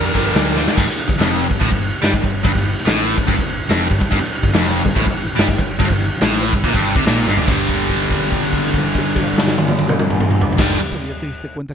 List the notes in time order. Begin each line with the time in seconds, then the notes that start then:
Already playing: G2 D3 G3 A#4
0.13 G1 G2 D3 G3, kick, crash
0.34 D2 G2 D3 G3, snare, crash
0.56 G2 D3 G3, snare
0.68 snare
0.76 G1 G2, kick, crash
0.88 muted picked electric bass stroke, muted overdriven electric guitar stroke, snare
0.99 crash
1.08 G1 G2, kick
1.18 F1 F2, snare, crash
1.41 crash
1.49 G1 G2, kick
1.60 A1 A2, kick, crash
1.71 G1 G2, kick
1.82 crash
2.02 G2 G3, snare, crash
2.12 G1 G2, kick
2.23 G1 G2, kick, crash
2.44 G1 G2, kick, crash
2.54 G1 G2, kick, snare
2.65 crash
2.85 A1 A2, snare, crash
3.07 crash
3.17 G1 G2, kick
3.27 G1 G2, kick, crash
3.37 G1 G2, kick
3.49 crash
3.69 F1 F2, snare, crash
3.90 G1 G2, kick, crash
4.00 G1 G2, kick
4.11 G1 G2, kick, crash
4.21 muted overdriven electric guitar stroke, muted picked electric bass stroke, snare
4.33 crash
4.43 G1 G2, kick
4.53 F1 F2, snare, crash
4.76 crash
4.85 G1 G2, kick
4.95 A1 A2, kick, crash
5.05 G1 G2, kick
5.17 crash
5.36 G2 G3, snare, crash
5.48 G1 G2, kick
5.58 G1 G2, kick, crash
5.79 G1 G2, kick, crash
5.90 G1 G2, kick, snare
6.00 crash
6.21 A1 A2, snare, crash
6.42 crash
6.53 G1 G2, kick
6.64 A#1 A#2, kick, crash
6.74 G1 G2, kick
6.86 crash
6.96 C2 C3, kick
7.06 A#1 A#2, snare, crash
7.27 G1 G2, snare
7.37 D2 D3, floor tom
7.46 G1 G2 D3, kick, crash
7.50 G3
7.68 kick, crash
7.79 crash
7.89 kick, crash
8.00 crash
8.11 kick, crash
8.22 crash
8.32 kick, crash
8.43 crash
8.53 kick, crash
8.64 crash
8.74 kick, crash
8.84 crash
8.95 kick, crash
9.05 crash
9.16 kick, crash
9.27 crash
9.38 snare
9.48 snare
9.58 high tom
9.68 high tom
9.78 high tom
9.89 mid tom
9.99 mid tom
10.10 mid tom
10.20 mid tom
10.31 mid tom
10.41 floor tom
10.52 floor tom
10.57 G1 G2 D3 G3, kick, snare, crash